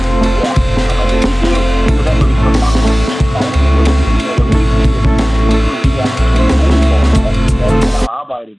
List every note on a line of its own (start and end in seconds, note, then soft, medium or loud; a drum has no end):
0.00 0.39 F1 loud
0.00 0.19 A3 loud
0.00 0.20 C4 medium
0.00 8.08 C4 medium
0.00 0.20 F4 medium
0.00 0.21 A4 loud
0.00 8.08 A4 medium
0.00 1.84 C5 medium
0.00 1.84 F5 medium
0.00 1.84 C6 medium
0.21 0.41 A3 medium
0.21 0.41 C4 medium
0.21 0.42 F4 medium
0.21 ride medium
0.26 0.43 A4 loud
0.43 snare soft
0.56 1.20 F1 medium
0.56 kick loud
0.56 ride medium
0.77 snare soft
0.90 ride medium
1.04 1.83 A3 medium
1.04 1.84 C4 medium
1.09 1.86 F4 medium
1.09 ride soft
1.14 1.88 A4 medium
1.22 1.86 F1 loud
1.22 snare loud
1.22 ride loud
1.43 snare medium
1.55 ride medium
1.86 3.03 A1 loud
1.86 2.35 A3 medium
1.86 2.36 C#4 medium
1.86 2.36 E4 medium
1.86 7.12 E5 medium
1.86 7.12 C#6 medium
1.86 kick loud
1.86 ride medium
1.91 2.37 A4 medium
2.07 ride soft
2.21 kick medium
2.21 ride medium
2.38 2.83 A3 loud
2.38 2.83 C#4 medium
2.38 2.84 E4 medium
2.43 2.85 A4 loud
2.54 snare loud
2.54 open hi-hat medium
2.75 snare medium
2.85 3.04 A3 medium
2.85 3.05 C#4 medium
2.85 3.06 E4 medium
2.85 ride medium
2.90 3.07 A4 medium
3.08 snare soft
3.20 kick loud
3.20 ride medium
3.40 snare medium
3.54 4.02 C#2 medium
3.54 ride medium
3.67 4.46 A3 medium
3.67 4.48 C#4 medium
3.74 4.50 E4 medium
3.74 4.51 A4 medium
3.85 snare loud
3.85 ride medium
4.06 4.18 A1 medium
4.20 ride medium
4.38 kick loud
4.49 5.67 A1 medium
4.49 4.98 A3 medium
4.49 4.99 C#4 medium
4.49 5.00 E4 medium
4.49 kick loud
4.49 ride medium
4.54 5.01 A4 loud
4.84 kick medium
4.84 ride medium
5.02 5.47 A3 medium
5.02 5.47 C#4 medium
5.02 5.48 E4 medium
5.02 kick medium
5.07 5.49 A4 loud
5.18 snare loud
5.18 ride medium
5.49 5.68 A3 medium
5.49 5.69 C#4 medium
5.49 5.70 E4 medium
5.49 ride medium
5.54 5.71 A4 loud
5.84 kick loud
5.84 ride medium
6.04 snare soft
6.17 6.47 A#1 loud
6.17 ride medium
6.34 6.63 A3 medium
6.34 6.64 C#4 medium
6.34 6.65 E4 medium
6.34 ride soft
6.39 6.66 C5 loud
6.49 7.14 C#2 medium
6.49 snare loud
6.49 ride medium
6.66 7.11 A3 medium
6.66 7.12 C#4 medium
6.66 7.13 E4 medium
6.66 snare medium
6.72 7.14 E5 loud
6.82 ride medium
7.03 snare soft
7.13 8.08 F1 loud
7.13 7.62 A3 medium
7.13 7.63 C4 medium
7.13 7.64 F4 medium
7.13 8.08 C5 medium
7.13 8.08 F5 medium
7.13 8.08 C6 medium
7.13 kick loud
7.13 ride medium
7.13 maracas medium
7.18 7.65 A4 medium
7.34 ride soft
7.48 kick medium
7.48 ride medium
7.48 maracas loud
7.65 8.08 A3 loud
7.65 8.08 C4 medium
7.65 8.08 F4 medium
7.65 maracas soft
7.70 8.08 A4 loud
7.81 snare loud
7.81 open hi-hat medium
7.81 maracas medium
8.00 snare medium
8.00 triangle medium
8.00 maracas soft